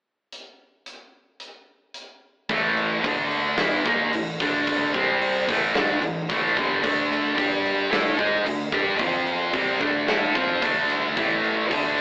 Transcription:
0.32 closed hi-hat
0.86 closed hi-hat
1.40 closed hi-hat
1.94 closed hi-hat
2.49 A1 A2 E3 A3, kick, crash
2.77 crash
3.04 D2 D3 A3 D4, kick, crash
3.31 crash
3.58 E2 E3 B3 E4, snare, crash
3.85 D#2 D#3 A#3 D#4, kick, crash
4.13 A1 A2 E3, crash
4.40 D2 D3 A3 D4, kick, crash
4.67 kick, crash
4.94 C2 C3 G3 C4, kick, crash
5.22 crash
5.48 A1 A2 E3 A3, kick, crash
5.75 D2 D3 A3 D4, snare, crash
6.02 A1 A2 E3, crash
6.29 A1 A2 E3 A3, kick, crash
6.56 G1 G2 D3 G3, kick, crash
6.82 D2 D3 A3 D4, kick, crash
7.12 crash
7.36 G2 G3 D4 G4, kick, crash
7.65 crash
7.91 A2 A3 E4 A4, snare, crash
8.18 G#2 G#3 D#4 G#4, kick, crash
8.45 D2 D3 A3, crash
8.72 G2 G3 D4 G4, kick, snare, crash
8.99 F2 F3 C4 F4, kick, crash
9.27 crash
9.53 C2 C3 G3 C4, kick, crash
9.80 D2 D3 A3 D4, kick, crash
10.08 A2 A3 E4 A4, snare, crash
10.34 F2 F3 C4 F4, kick, crash
10.62 D2 D3 A3 D4, kick, crash
10.90 snare, crash
11.17 A1 A2 E3 A3, kick, crash
11.44 crash
11.71 D2 D3 A3 D4, kick, crash

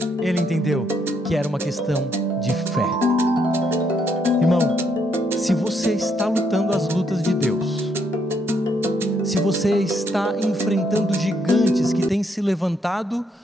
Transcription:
Already playing: A4
0.01 A3, maracas
0.19 A4
0.37 G3 D5, maracas
0.54 G3
0.72 G4
0.89 D4 A4 B4, maracas
1.07 D4, maracas
1.25 G3
1.43 B4, maracas
1.59 D4 C5, maracas
1.77 B4 D5
1.95 D5, maracas
2.12 G3 D4 D5, maracas
2.30 E5
2.49 E3 B4, maracas
2.66 E3, maracas
2.75 C6
2.83 E4 B5
2.92 A5
3.01 B3 G4 G5, maracas
3.10 B5
3.18 B3 A5, maracas
3.27 G5
3.36 E3 F#5
3.45 E5
3.53 D5, maracas
3.62 C5
3.71 B3 A4 B4, maracas
3.80 D5
3.90 G4 E5
3.99 F#5
4.07 B4 G5, maracas
4.16 B4
4.25 E3 B3 C5, maracas
4.34 D5
4.43 B4 E5
4.51 C5
4.59 A3 D5 E5, maracas
4.69 C5
4.79 A3, maracas
4.96 A4
5.13 E4 B4 C5, maracas
5.31 E4 C5, maracas
5.49 A3
5.66 C5, maracas
5.83 E4 D5, maracas
6.01 C5 E5
6.19 E5, maracas
6.36 A3 E4 E5, maracas
6.54 E5 F#5
6.72 D3 A4 B4, maracas
6.90 D3, maracas
7.08 D4
7.24 A3 E4 F#4, maracas
7.42 A3 F#4, maracas
7.61 D3
7.78 F#4, maracas
7.95 A3 G4, maracas
8.13 F#4 A4
8.31 A4, maracas
8.48 D3 A3 A4, maracas
8.66 A4 B4
8.83 G3 E4 B4, maracas
9.01 G3, maracas
9.19 G4
9.36 D4 A4 D5, maracas
9.54 D4 B4, maracas
9.72 G3
9.89 G4 B4, maracas
10.06 D4, maracas
10.24 B4 D5
10.42 B4, maracas
10.60 G3 D4 B4, maracas
10.77 E5
10.95 E3 G4, maracas
11.13 E3, maracas
11.31 E4
11.48 B3 F#4 B4, maracas
11.66 B3 G4, maracas
11.84 E3
12.02 E4 G4, maracas

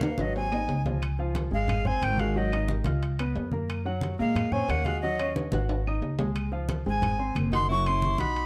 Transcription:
Already playing: D#2 A#3 F5
0.01 A#3 A#4, high conga, high timbale
0.18 G#1 F#3 F#4 D#5, high conga, high timbale
0.35 C4 G#5, high conga, low timbale
0.52 D#4 D#5, high conga, low timbale, claves
0.68 C#2, high conga, low timbale
0.86 F3 F4, high conga, low timbale
1.02 high conga, high timbale, claves
1.18 F3 F4 F5, high conga
1.35 high conga, high timbale
1.51 G#1 G#3 G#4 F5 G#5, high conga
1.68 high conga, low conga, high timbale, claves
1.85 C4 C5 G#5 C6, high conga, low conga
2.02 G#1 C4 G5, high conga, high timbale, claves
2.17 G#3 F#4 F5 F#5 F#6, high conga, high timbale
2.35 F#3 F#4 D#5 F#5, high conga
2.52 D#4 D#5 D#6, high conga, high timbale, claves
2.68 high conga
2.84 C#2 F4 F5 F6, high conga, high timbale
3.02 high conga, high timbale
3.19 B3 B4 B5, high conga, high timbale, claves
3.35 F#2, high conga, low timbale
3.52 A#3 A#4 A#5, high conga
3.68 high conga, high timbale, claves
3.85 F#3 F#4 F#5, high conga
4.01 high conga, high timbale
4.18 A#2 G#3 A#3 A#4 F5 A#5, high conga
4.36 high conga, low conga, high timbale, claves
4.52 C4 C#4 C#5 G#5 C#6, high conga, low conga
4.68 D#2 A#3 F#5, high conga, high timbale, low timbale, claves
4.85 G#3 F#4 F5 F#5 F#6, high conga, high timbale
5.02 F#3 F#4 D#5 F#5, high conga
5.19 C#4 C#5 C#6, high conga, high timbale, claves
5.36 high conga, high timbale
5.52 G#1 F#4 F#5 F#6, high conga, high timbale
5.69 high conga, high timbale
5.86 D#4 D#5 D#6, high conga, claves
6.02 C#2, high conga, low timbale
6.19 G#3 G#4 G#5, high conga, low timbale
6.35 high conga, high timbale, claves
6.52 F3 F4 F5, high conga
6.69 high conga, high timbale
6.85 G#1 G#3 C4 G#4 G#5, high conga
7.02 high conga, low conga, high timbale, claves
7.19 C4 C5 C6, high conga
7.35 F#1, high conga, high timbale, claves
7.52 D#4 F#4 F#5 C6 F#6, high conga, high timbale
7.68 F#3 E4 F#4 F#5 C#6, high conga
7.85 C#4 E4 C#5 C6, high conga, high timbale, claves
8.02 high conga
8.18 B1 D#4 F#4 F#5 B5 F#6, high conga, high timbale
8.35 high conga, high timbale

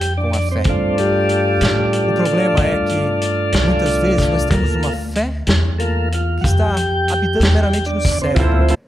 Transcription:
Already playing: F2 G4
0.01 closed hi-hat
0.18 D4
0.33 closed hi-hat
0.52 C4
0.64 G2 A3, kick, closed hi-hat
0.69 D4 F4
0.98 G3, closed hi-hat
1.29 closed hi-hat
1.61 A2, snare, closed hi-hat
1.93 closed hi-hat
2.25 closed hi-hat
2.57 G2, kick, closed hi-hat
2.89 closed hi-hat
3.21 closed hi-hat
3.52 C2, snare, closed hi-hat
3.86 closed hi-hat
4.18 kick, snare, closed hi-hat
4.49 D2 A3 A#3 F4, kick, closed hi-hat
4.83 closed hi-hat
5.15 closed hi-hat
5.47 E2, snare, closed hi-hat
5.78 A3 A#3 F4, closed hi-hat
6.12 F4, closed hi-hat
6.41 F2 F#4, kick, closed hi-hat
6.46 G4
6.77 closed hi-hat
7.08 closed hi-hat
7.40 E2, snare, closed hi-hat
7.73 closed hi-hat
7.86 D4
8.05 kick, snare, closed hi-hat
8.22 C4
8.35 D2 F3 C4 E4 F4, kick, closed hi-hat
8.39 A4 C5
8.68 A3 E4 F4 A4 C5, closed hi-hat

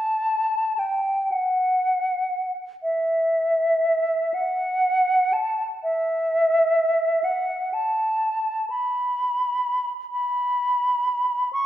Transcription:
Already playing: A5
0.79 G5
1.31 F#5
2.83 E5
4.34 F#5
5.33 A5
5.83 E5
7.24 F#5
7.73 A5
8.70 B5
10.12 B5
11.53 C#6

